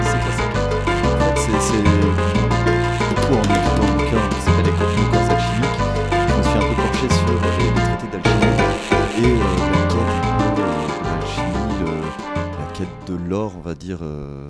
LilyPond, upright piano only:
\new Staff \with { instrumentName = "Upright piano" } { \time 4/4 \key bes \mixolydian \tempo 4 = 183 <f f' f''>4 <aes aes' bes'>8 <b b' d''>4 <f f' f''>8 <b b' d''>8 <d d' d''>8~ | <d d' d''>8 <g g' c''>4 <aes aes' c''>4 <aes aes' c''>4 <f f' f''>8 | <f f' f''>4 <aes aes' bes'>8 <b b' d''>4 <f f' f''>8 <b b' d''>8 <d d' d''>8~ | <d d' d''>8 <g g' c''>4 <aes aes' c''>4 <aes aes' c''>4 <f f' f''>8 |
<f f' f''>4 <aes aes' bes'>8 <b b' d''>4 <f f' f''>8 <b b' d''>8 <d d' d''>8~ | <d d' d''>8 <g g' c''>4 <aes aes' c''>4 <aes aes' c''>4 <f f' f''>8 | r4 <f' aes' bes'>8 <f' aes' bes'>8 <f' g' b'>8 r8 <f' g' b'>8 r8 | r8 <g g' c''>4 <aes aes' c''>4 <aes aes' c''>4 <d d' d''>8 |
<d d' d''>4 <f f' aes'>8 <f f' g'>4 <d d' d''>8 <f f' g'>8 <d d' d''>8~ | <d d' d''>8 <g g' c''>4 <aes aes' c''>4 <aes aes' c''>4 <d d' d''>8 | <d d' d''>4 <f f' aes'>8 <f f' g'>4 <d d' d''>8 <f f' g'>8 <d d' d''>8 | }